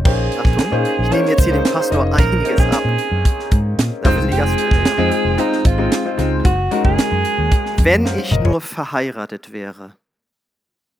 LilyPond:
<<
  \new Staff \with { instrumentName = "Alto saxophone" } { \time 4/4 \key bes \minor \tempo 4 = 113 aes'2 des''8 c''4 r8 | bes'8. aes'2 r4 r16 | aes'2 ees'8 f'4 r8 | ges'8. aes'2 r4 r16 | }
  \new Staff \with { instrumentName = "Grand piano" } { \time 4/4 \key bes \minor <bes des' ees' aes' c''>8. r8 <bes des' ees' aes' c''>8 r16 <bes des' ees' aes' c''>8 r16 <bes des' ees' aes' c''>16 r16 <bes des' ees' aes' c''>16 <bes des' ees' aes' ees''>8~ | <bes des' ees' aes' ees''>16 r16 <bes c' des' ees' aes' c''>4~ <bes c' des' ees' aes' c''>16 r4. r16 <aes c' ees' f' c''>8~ | <aes c' ees' f' c''>4 r16 <aes c' ees' f' c''>8 r16 <aes c' ees' f' c''>8 r16 <aes c' ees' f' c''>16 r16 <aes c' ees' f' c''>16 <aes c' ees' f' c''>8 | r8 <aes des' ees' ges' bes'>4~ <aes des' ees' ges' bes'>16 r4 r16 <c'' f''>8 <bes' ees''>16 <aes' des''>16 | }
  \new Staff \with { instrumentName = "Fingered electric bass" } { \clef bass \time 4/4 \key bes \minor bes,,8 r16 bes,,16 r16 bes,16 r16 bes,,16 r8 des,8 r8 f,,8 | bes,,8 r16 bes,,16 r16 bes,16 r16 ges,16 r8 aes,8 bes,16 r16 f,,16 c,16 | f,,8 r16 f,,16 r16 f,16 r16 f,,16 r8 aes,,8 r8 des,8 | ges,,8 r16 ges,,16 r16 ges,16 r16 ees,16 r8 f,8 ges,16 r16 ges,,16 f,,16 | }
  \new DrumStaff \with { instrumentName = "Drums" } \drummode { \time 4/4 <cymc bd>8 hh16 <bd sn>16 <hh sn>8 hh8 hh16 sn16 <hh bd>8 <hh sn>8 hh8 | <hh bd>8 hh16 <bd sn>16 <hh sn>8 hh8 <hh bd>16 sn16 <hh bd>8 <hh sn>8 <hh bd sn>8 | hh8 hh16 <bd sn>16 <hh sn>8 hh8 hh16 sn16 <hh bd>8 <hh sn>8 <hh sn>8 | <hh bd>8 hh16 bd16 <hh sn>8 hh8 <hh bd>16 sn16 <hh bd>8 sn16 tommh16 toml16 tomfh16 | }
>>